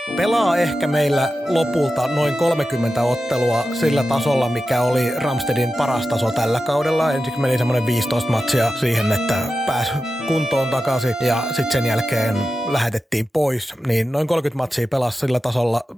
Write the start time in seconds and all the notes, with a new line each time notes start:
Already playing: D5
0.07 G2 D3 B3 D4 F4
0.39 F5
0.59 D3 B3
0.92 B3 G5
1.05 D4
1.12 G2 G5
1.46 B3 F5
1.66 D3 F4
1.83 E5
2.02 D4 E5
2.21 C3 E4
2.53 D5
2.71 E3 C5
2.76 A#3
3.10 C4
3.28 G2
3.64 A#3
3.79 A#2 C5
4.15 A2 D5
4.33 G2 F4
4.66 F5
4.87 D3 B3
5.20 D4 G5
5.38 G2 G5
5.73 B3 F5
5.93 D3 F4
6.26 D4 F5
6.46 G2 F4
6.81 D5
6.99 D3 B3 B4
7.34 D4
7.54 G2
7.89 B3
8.06 D3 F4 D5
8.40 D4 E5
8.59 C3 E4
8.94 E5
9.14 E3 A#3
9.49 C4 G5
9.67 G2
10.00 A#3 E5
10.19 E3 E4 D5
10.52 C4 E5
10.70 G2 F4
10.77 F5
11.25 D3 B3
11.62 D4
11.79 G2
12.17 B3
12.34 D3 F4 B4
12.69 D4 D5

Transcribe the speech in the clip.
pelaa ehkä meillä lopulta noin 30 ottelua sillä tasolla, mikä oli Ramstedin paras taso tällä kaudella. Ensiksi meni semmoinen 15 matsia siihen, että pääsi kuntoon takaisin ja sitten sen jälkeen lähetettiin pois, niin noin 30 matsia pelasi sillä tasolla